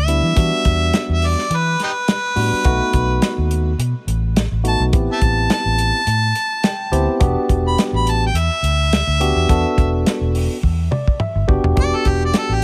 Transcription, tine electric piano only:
0.08 G3 B3 D4 E4
0.36 G3 B3 D4 F#4
2.36 G3 B3 D4 F#4
2.64 A3 B3 D#4 F#4
4.64 A3 B3 D#4 F#4
4.93 B3 C4 E4 G4
6.64 G5
6.92 B3 C4 E4 G4 C5
7.20 B3 D4 F#4 G4
9.20 B3 D4 F#4 G4
9.49 B3 D4 F#4 A4
10.91 D5
11.20 E5
11.48 B3 D4 F#4 G4 G5
11.76 B3 D4 F#4 G4

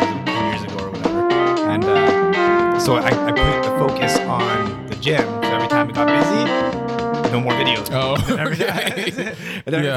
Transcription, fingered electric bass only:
0.15 C3
0.41 E1
0.53 F1
0.92 A1
1.19 muted fingered electric bass stroke
1.31 C2
1.70 D#2
1.95 D#2
2.22 F2
2.47 E1
2.59 F1
2.99 G1
3.24 muted fingered electric bass stroke
3.37 C2
3.76 D#2
4.02 D#2
4.28 F2
4.54 B1
4.67 C2
5.05 D2
5.31 muted fingered electric bass stroke
5.43 G1
5.83 C2
6.08 C2
6.35 C3
6.61 B1
6.73 C2
7.12 D2
7.39 muted fingered electric bass stroke
7.51 G1
7.90 C2

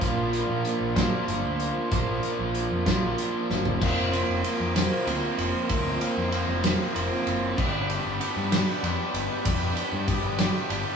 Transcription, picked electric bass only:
0.02 A#1
0.49 A#2
0.80 A#1
0.96 A#2
1.28 G1
1.44 D2
1.92 A#1
2.39 A#1
2.71 F2
2.87 A#1
3.51 G1
3.82 F1
4.29 F1
4.60 F2
5.07 D2
5.38 F1
5.70 D2
6.17 F2
6.48 F1
6.96 F1
7.27 F#1
7.58 G1
8.05 G1
8.36 G2
8.83 F2
9.14 G1
9.46 F2
9.92 G2
10.23 G1
10.70 G1

